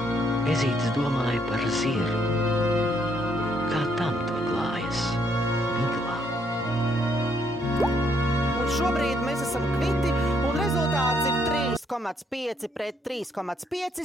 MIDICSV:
0, 0, Header, 1, 13, 480
1, 0, Start_track
1, 0, Key_signature, -5, "minor"
1, 0, Tempo, 966184
1, 964, Time_signature, 3, 2, 24, 8
1, 1922, Tempo, 923077
1, 2882, Tempo, 944882
1, 4322, Tempo, 963082
1, 4802, Tempo, 1020408
1, 5282, Tempo, 923077
1, 5924, End_track
2, 0, Start_track
2, 0, Title_t, "Flute"
2, 0, Program_c, 0, 73
2, 0, Note_on_c, 0, 89, 58
2, 461, Note_off_c, 0, 89, 0
2, 481, Note_on_c, 0, 89, 56
2, 954, Note_off_c, 0, 89, 0
2, 962, Note_on_c, 0, 89, 59
2, 2386, Note_off_c, 0, 89, 0
2, 2405, Note_on_c, 0, 89, 64
2, 3686, Note_off_c, 0, 89, 0
2, 3844, Note_on_c, 0, 89, 61
2, 4783, Note_off_c, 0, 89, 0
2, 4805, Note_on_c, 0, 89, 60
2, 5284, Note_on_c, 0, 90, 62
2, 5291, Note_off_c, 0, 89, 0
2, 5924, Note_off_c, 0, 90, 0
2, 5924, End_track
3, 0, Start_track
3, 0, Title_t, "Oboe"
3, 0, Program_c, 1, 68
3, 0, Note_on_c, 1, 85, 60
3, 463, Note_off_c, 1, 85, 0
3, 480, Note_on_c, 1, 85, 53
3, 953, Note_off_c, 1, 85, 0
3, 966, Note_on_c, 1, 87, 63
3, 2388, Note_off_c, 1, 87, 0
3, 2410, Note_on_c, 1, 85, 60
3, 3689, Note_off_c, 1, 85, 0
3, 3850, Note_on_c, 1, 85, 68
3, 4786, Note_off_c, 1, 85, 0
3, 4801, Note_on_c, 1, 85, 57
3, 5273, Note_off_c, 1, 85, 0
3, 5286, Note_on_c, 1, 87, 66
3, 5924, Note_off_c, 1, 87, 0
3, 5924, End_track
4, 0, Start_track
4, 0, Title_t, "Violin section"
4, 0, Program_c, 2, 48
4, 0, Note_on_c, 2, 85, 51
4, 229, Note_off_c, 2, 85, 0
4, 238, Note_on_c, 2, 85, 51
4, 714, Note_off_c, 2, 85, 0
4, 726, Note_on_c, 2, 85, 47
4, 959, Note_on_c, 2, 84, 49
4, 960, Note_off_c, 2, 85, 0
4, 1195, Note_off_c, 2, 84, 0
4, 1201, Note_on_c, 2, 84, 48
4, 1674, Note_off_c, 2, 84, 0
4, 1680, Note_on_c, 2, 84, 47
4, 2152, Note_off_c, 2, 84, 0
4, 2162, Note_on_c, 2, 84, 50
4, 2401, Note_off_c, 2, 84, 0
4, 2638, Note_on_c, 2, 82, 55
4, 3101, Note_off_c, 2, 82, 0
4, 3107, Note_on_c, 2, 82, 50
4, 3589, Note_off_c, 2, 82, 0
4, 3597, Note_on_c, 2, 82, 52
4, 3830, Note_off_c, 2, 82, 0
4, 3836, Note_on_c, 2, 82, 49
4, 4073, Note_off_c, 2, 82, 0
4, 4079, Note_on_c, 2, 82, 58
4, 4546, Note_off_c, 2, 82, 0
4, 4552, Note_on_c, 2, 82, 53
4, 5028, Note_off_c, 2, 82, 0
4, 5038, Note_on_c, 2, 82, 56
4, 5277, Note_off_c, 2, 82, 0
4, 5529, Note_on_c, 2, 82, 54
4, 5924, Note_off_c, 2, 82, 0
4, 5924, End_track
5, 0, Start_track
5, 0, Title_t, "Violin section"
5, 0, Program_c, 3, 48
5, 0, Note_on_c, 3, 70, 91
5, 219, Note_off_c, 3, 70, 0
5, 238, Note_on_c, 3, 75, 74
5, 481, Note_off_c, 3, 75, 0
5, 481, Note_on_c, 3, 73, 64
5, 786, Note_on_c, 3, 75, 52
5, 787, Note_off_c, 3, 73, 0
5, 831, Note_off_c, 3, 75, 0
5, 832, Note_on_c, 3, 73, 54
5, 873, Note_on_c, 3, 72, 58
5, 876, Note_off_c, 3, 73, 0
5, 917, Note_on_c, 3, 73, 55
5, 919, Note_off_c, 3, 72, 0
5, 961, Note_on_c, 3, 72, 89
5, 962, Note_off_c, 3, 73, 0
5, 1671, Note_off_c, 3, 72, 0
5, 1685, Note_on_c, 3, 69, 66
5, 2165, Note_off_c, 3, 69, 0
5, 2402, Note_on_c, 3, 73, 89
5, 3096, Note_off_c, 3, 73, 0
5, 3116, Note_on_c, 3, 77, 76
5, 3360, Note_off_c, 3, 77, 0
5, 3361, Note_on_c, 3, 75, 82
5, 3843, Note_off_c, 3, 75, 0
5, 3846, Note_on_c, 3, 73, 93
5, 4550, Note_off_c, 3, 73, 0
5, 4560, Note_on_c, 3, 70, 72
5, 4802, Note_off_c, 3, 70, 0
5, 4804, Note_on_c, 3, 73, 81
5, 5282, Note_on_c, 3, 82, 109
5, 5284, Note_off_c, 3, 73, 0
5, 5924, Note_off_c, 3, 82, 0
5, 5924, End_track
6, 0, Start_track
6, 0, Title_t, "Clarinet"
6, 0, Program_c, 4, 71
6, 0, Note_on_c, 4, 61, 62
6, 484, Note_on_c, 4, 65, 63
6, 491, Note_off_c, 4, 61, 0
6, 966, Note_on_c, 4, 69, 66
6, 974, Note_off_c, 4, 65, 0
6, 1203, Note_off_c, 4, 69, 0
6, 1206, Note_on_c, 4, 65, 57
6, 1447, Note_on_c, 4, 63, 62
6, 1454, Note_off_c, 4, 65, 0
6, 1922, Note_on_c, 4, 65, 62
6, 1930, Note_off_c, 4, 63, 0
6, 2408, Note_off_c, 4, 65, 0
6, 2415, Note_on_c, 4, 61, 62
6, 2652, Note_on_c, 4, 65, 62
6, 2660, Note_off_c, 4, 61, 0
6, 3226, Note_off_c, 4, 65, 0
6, 3363, Note_on_c, 4, 63, 66
6, 3842, Note_on_c, 4, 65, 69
6, 3850, Note_off_c, 4, 63, 0
6, 4323, Note_on_c, 4, 70, 72
6, 4331, Note_off_c, 4, 65, 0
6, 4799, Note_off_c, 4, 70, 0
6, 4802, Note_on_c, 4, 66, 66
6, 5038, Note_on_c, 4, 65, 57
6, 5045, Note_off_c, 4, 66, 0
6, 5278, Note_off_c, 4, 65, 0
6, 5281, Note_on_c, 4, 63, 66
6, 5768, Note_on_c, 4, 66, 67
6, 5775, Note_off_c, 4, 63, 0
6, 5924, Note_off_c, 4, 66, 0
6, 5924, End_track
7, 0, Start_track
7, 0, Title_t, "Viola section"
7, 0, Program_c, 5, 48
7, 0, Note_on_c, 5, 58, 51
7, 0, Note_on_c, 5, 65, 51
7, 231, Note_off_c, 5, 58, 0
7, 231, Note_off_c, 5, 65, 0
7, 245, Note_on_c, 5, 58, 46
7, 245, Note_on_c, 5, 65, 51
7, 718, Note_off_c, 5, 58, 0
7, 718, Note_off_c, 5, 65, 0
7, 724, Note_on_c, 5, 65, 50
7, 726, Note_on_c, 5, 58, 53
7, 959, Note_off_c, 5, 65, 0
7, 960, Note_off_c, 5, 58, 0
7, 964, Note_on_c, 5, 63, 48
7, 964, Note_on_c, 5, 65, 51
7, 1199, Note_off_c, 5, 63, 0
7, 1199, Note_off_c, 5, 65, 0
7, 1206, Note_on_c, 5, 63, 50
7, 1206, Note_on_c, 5, 65, 53
7, 1679, Note_off_c, 5, 63, 0
7, 1679, Note_off_c, 5, 65, 0
7, 1693, Note_on_c, 5, 63, 50
7, 1694, Note_on_c, 5, 65, 45
7, 2159, Note_off_c, 5, 63, 0
7, 2160, Note_off_c, 5, 65, 0
7, 2168, Note_on_c, 5, 65, 50
7, 2170, Note_on_c, 5, 63, 53
7, 2404, Note_off_c, 5, 65, 0
7, 2405, Note_off_c, 5, 63, 0
7, 2644, Note_on_c, 5, 61, 54
7, 2644, Note_on_c, 5, 65, 52
7, 3108, Note_off_c, 5, 61, 0
7, 3108, Note_off_c, 5, 65, 0
7, 3118, Note_on_c, 5, 65, 51
7, 3119, Note_on_c, 5, 61, 49
7, 3594, Note_off_c, 5, 65, 0
7, 3595, Note_off_c, 5, 61, 0
7, 3602, Note_on_c, 5, 61, 53
7, 3602, Note_on_c, 5, 65, 53
7, 3833, Note_off_c, 5, 65, 0
7, 3837, Note_off_c, 5, 61, 0
7, 3838, Note_on_c, 5, 58, 51
7, 3839, Note_on_c, 5, 65, 49
7, 4068, Note_off_c, 5, 58, 0
7, 4069, Note_off_c, 5, 65, 0
7, 4074, Note_on_c, 5, 58, 55
7, 4075, Note_on_c, 5, 65, 53
7, 4549, Note_off_c, 5, 58, 0
7, 4550, Note_off_c, 5, 65, 0
7, 4559, Note_on_c, 5, 65, 52
7, 4561, Note_on_c, 5, 58, 50
7, 5031, Note_off_c, 5, 65, 0
7, 5032, Note_off_c, 5, 58, 0
7, 5040, Note_on_c, 5, 58, 58
7, 5041, Note_on_c, 5, 65, 56
7, 5277, Note_off_c, 5, 58, 0
7, 5278, Note_off_c, 5, 65, 0
7, 5524, Note_on_c, 5, 58, 58
7, 5525, Note_on_c, 5, 66, 57
7, 5924, Note_off_c, 5, 58, 0
7, 5924, Note_off_c, 5, 66, 0
7, 5924, End_track
8, 0, Start_track
8, 0, Title_t, "Harp"
8, 0, Program_c, 6, 46
8, 0, Note_on_c, 6, 46, 55
8, 0, Note_on_c, 6, 53, 43
8, 0, Note_on_c, 6, 58, 42
8, 0, Note_on_c, 6, 65, 57
8, 2, Note_on_c, 6, 61, 45
8, 163, Note_on_c, 6, 70, 42
8, 317, Note_off_c, 6, 65, 0
8, 323, Note_on_c, 6, 65, 48
8, 479, Note_off_c, 6, 70, 0
8, 485, Note_on_c, 6, 70, 45
8, 642, Note_off_c, 6, 61, 0
8, 648, Note_on_c, 6, 61, 44
8, 802, Note_off_c, 6, 53, 0
8, 808, Note_on_c, 6, 53, 47
8, 965, Note_on_c, 6, 45, 54
8, 984, Note_off_c, 6, 46, 0
8, 984, Note_off_c, 6, 58, 0
8, 984, Note_off_c, 6, 70, 0
8, 985, Note_off_c, 6, 61, 0
8, 1127, Note_on_c, 6, 51, 45
8, 1281, Note_off_c, 6, 53, 0
8, 1287, Note_on_c, 6, 53, 43
8, 1442, Note_off_c, 6, 65, 0
8, 1448, Note_on_c, 6, 65, 48
8, 1609, Note_on_c, 6, 75, 43
8, 1760, Note_off_c, 6, 65, 0
8, 1766, Note_on_c, 6, 65, 44
8, 1918, Note_off_c, 6, 75, 0
8, 1924, Note_on_c, 6, 75, 47
8, 2079, Note_off_c, 6, 65, 0
8, 2085, Note_on_c, 6, 65, 47
8, 2239, Note_off_c, 6, 53, 0
8, 2245, Note_on_c, 6, 53, 48
8, 2405, Note_on_c, 6, 46, 58
8, 2428, Note_off_c, 6, 45, 0
8, 2428, Note_off_c, 6, 75, 0
8, 2429, Note_off_c, 6, 51, 0
8, 2558, Note_off_c, 6, 53, 0
8, 2565, Note_on_c, 6, 53, 43
8, 2721, Note_on_c, 6, 58, 44
8, 2877, Note_off_c, 6, 65, 0
8, 2883, Note_on_c, 6, 65, 48
8, 3036, Note_on_c, 6, 73, 47
8, 3200, Note_on_c, 6, 70, 48
8, 3357, Note_off_c, 6, 73, 0
8, 3363, Note_on_c, 6, 73, 45
8, 3522, Note_off_c, 6, 65, 0
8, 3528, Note_on_c, 6, 65, 48
8, 3682, Note_off_c, 6, 58, 0
8, 3688, Note_on_c, 6, 58, 48
8, 3847, Note_on_c, 6, 49, 59
8, 3861, Note_off_c, 6, 46, 0
8, 4004, Note_on_c, 6, 61, 46
8, 4158, Note_off_c, 6, 58, 0
8, 4164, Note_on_c, 6, 58, 45
8, 4318, Note_off_c, 6, 65, 0
8, 4324, Note_on_c, 6, 65, 52
8, 4477, Note_off_c, 6, 70, 0
8, 4483, Note_on_c, 6, 70, 49
8, 4549, Note_off_c, 6, 53, 0
8, 4638, Note_off_c, 6, 65, 0
8, 4644, Note_on_c, 6, 65, 51
8, 4799, Note_off_c, 6, 70, 0
8, 4805, Note_on_c, 6, 70, 51
8, 4957, Note_off_c, 6, 65, 0
8, 4963, Note_on_c, 6, 65, 47
8, 5119, Note_off_c, 6, 58, 0
8, 5124, Note_on_c, 6, 58, 48
8, 5284, Note_on_c, 6, 51, 59
8, 5297, Note_off_c, 6, 73, 0
8, 5305, Note_off_c, 6, 61, 0
8, 5305, Note_off_c, 6, 65, 0
8, 5306, Note_off_c, 6, 49, 0
8, 5453, Note_on_c, 6, 63, 47
8, 5606, Note_off_c, 6, 58, 0
8, 5612, Note_on_c, 6, 58, 46
8, 5770, Note_on_c, 6, 66, 47
8, 5921, Note_off_c, 6, 70, 0
8, 5924, Note_off_c, 6, 51, 0
8, 5924, Note_off_c, 6, 58, 0
8, 5924, Note_off_c, 6, 63, 0
8, 5924, Note_off_c, 6, 66, 0
8, 5924, End_track
9, 0, Start_track
9, 0, Title_t, "French horn section"
9, 0, Program_c, 7, 60
9, 0, Note_on_c, 7, 61, 59
9, 0, Note_on_c, 7, 65, 60
9, 943, Note_off_c, 7, 61, 0
9, 953, Note_on_c, 7, 60, 57
9, 2385, Note_off_c, 7, 65, 0
9, 2398, Note_on_c, 7, 65, 60
9, 2400, Note_on_c, 7, 58, 59
9, 2402, Note_off_c, 7, 60, 0
9, 5199, Note_off_c, 7, 58, 0
9, 5199, Note_off_c, 7, 65, 0
9, 5279, Note_on_c, 7, 58, 63
9, 5281, Note_on_c, 7, 66, 62
9, 5924, Note_off_c, 7, 58, 0
9, 5924, Note_off_c, 7, 66, 0
9, 5924, End_track
10, 0, Start_track
10, 0, Title_t, "Bassoon"
10, 0, Program_c, 8, 70
10, 0, Note_on_c, 8, 53, 61
10, 464, Note_off_c, 8, 53, 0
10, 482, Note_on_c, 8, 53, 54
10, 954, Note_off_c, 8, 53, 0
10, 968, Note_on_c, 8, 53, 55
10, 2389, Note_off_c, 8, 53, 0
10, 2409, Note_on_c, 8, 53, 61
10, 3688, Note_off_c, 8, 53, 0
10, 3843, Note_on_c, 8, 58, 59
10, 4783, Note_off_c, 8, 58, 0
10, 4803, Note_on_c, 8, 58, 59
10, 5274, Note_off_c, 8, 58, 0
10, 5285, Note_on_c, 8, 58, 64
10, 5924, Note_off_c, 8, 58, 0
10, 5924, End_track
11, 0, Start_track
11, 0, Title_t, "Cello section"
11, 0, Program_c, 10, 48
11, 1, Note_on_c, 10, 46, 62
11, 425, Note_off_c, 10, 46, 0
11, 481, Note_on_c, 10, 46, 62
11, 907, Note_off_c, 10, 46, 0
11, 961, Note_on_c, 10, 45, 67
11, 1388, Note_off_c, 10, 45, 0
11, 1445, Note_on_c, 10, 45, 61
11, 1866, Note_off_c, 10, 45, 0
11, 1921, Note_on_c, 10, 45, 62
11, 2350, Note_off_c, 10, 45, 0
11, 2405, Note_on_c, 10, 46, 63
11, 2825, Note_off_c, 10, 46, 0
11, 2879, Note_on_c, 10, 46, 65
11, 3302, Note_off_c, 10, 46, 0
11, 3360, Note_on_c, 10, 46, 69
11, 3786, Note_off_c, 10, 46, 0
11, 3840, Note_on_c, 10, 49, 68
11, 4264, Note_off_c, 10, 49, 0
11, 4321, Note_on_c, 10, 49, 63
11, 4745, Note_off_c, 10, 49, 0
11, 4802, Note_on_c, 10, 49, 67
11, 5227, Note_off_c, 10, 49, 0
11, 5284, Note_on_c, 10, 51, 70
11, 5712, Note_off_c, 10, 51, 0
11, 5769, Note_on_c, 10, 51, 68
11, 5924, Note_off_c, 10, 51, 0
11, 5924, End_track
12, 0, Start_track
12, 0, Title_t, "Timpani"
12, 0, Program_c, 11, 47
12, 0, Note_on_c, 11, 46, 72
12, 218, Note_off_c, 11, 46, 0
12, 5924, End_track
13, 0, Start_track
13, 0, Title_t, "Double bass section"
13, 0, Program_c, 12, 48
13, 2, Note_on_c, 12, 34, 59
13, 425, Note_off_c, 12, 34, 0
13, 483, Note_on_c, 12, 34, 58
13, 909, Note_off_c, 12, 34, 0
13, 962, Note_on_c, 12, 33, 59
13, 1389, Note_off_c, 12, 33, 0
13, 1445, Note_on_c, 12, 33, 59
13, 1866, Note_off_c, 12, 33, 0
13, 1920, Note_on_c, 12, 33, 60
13, 2350, Note_off_c, 12, 33, 0
13, 2407, Note_on_c, 12, 34, 69
13, 2826, Note_off_c, 12, 34, 0
13, 2880, Note_on_c, 12, 34, 61
13, 3303, Note_off_c, 12, 34, 0
13, 3361, Note_on_c, 12, 34, 58
13, 3787, Note_off_c, 12, 34, 0
13, 3843, Note_on_c, 12, 37, 71
13, 4266, Note_off_c, 12, 37, 0
13, 4322, Note_on_c, 12, 37, 65
13, 4746, Note_off_c, 12, 37, 0
13, 4803, Note_on_c, 12, 37, 64
13, 5227, Note_off_c, 12, 37, 0
13, 5283, Note_on_c, 12, 39, 63
13, 5711, Note_off_c, 12, 39, 0
13, 5765, Note_on_c, 12, 39, 62
13, 5924, Note_off_c, 12, 39, 0
13, 5924, End_track
0, 0, End_of_file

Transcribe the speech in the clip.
ezītis domāja par zirgu. Kā tam tur klājas? Miglā. Un šobrīd mēs esam kviti, un rezultāts ir 3,5 pret 3,5.